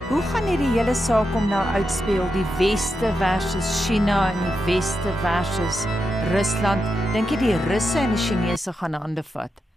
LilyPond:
<<
  \new Staff \with { instrumentName = "Pipe organ" } { \time 3/4 \key e \minor \tempo 4 = 126 b''16 e''16 g'16 e''16 g'16 b''16 e''16 g'16 b,16 e''16 g'16 b''16 | b''16 fis''16 fis'16 fis''16 fis'16 b''16 fis''16 fis'16 dis16 fis''16 fis'16 b''16 | b''16 e''16 g'16 e''16 g'16 b''16 e''16 g'16 b,16 e''16 g'16 b''16 | b''16 e''16 g'16 e''16 g'16 b''16 e''16 g'16 g16 e''16 g'16 b''16 |
c'''16 e''16 fis'16 e''16 fis'16 c'''16 e''16 fis'16 e16 e''16 fis'16 c'''16 | cis'''16 e''16 fis'16 e''16 fis'16 cis'''16 e''16 fis'16 ais16 e''16 fis'16 cis'''16 | }
  \new Staff \with { instrumentName = "Pipe organ" } { \clef bass \time 3/4 \key e \minor << { e,16 b16 r8. b16 r4. | dis,16 b16 r8. b16 r4. | e,2. | g,2. |
a,2. | ais,2. | } \\ { e,,2. | dis,,2. | e,,2. | g,,2. |
a,,2. | ais,,2. | } >> }
>>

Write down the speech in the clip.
Hoe gaan hierdie hele saak om nou uitspeel die weste versus China en die weste versus Rusland? Dink jy die Russe en die Chinese gaan hande vat?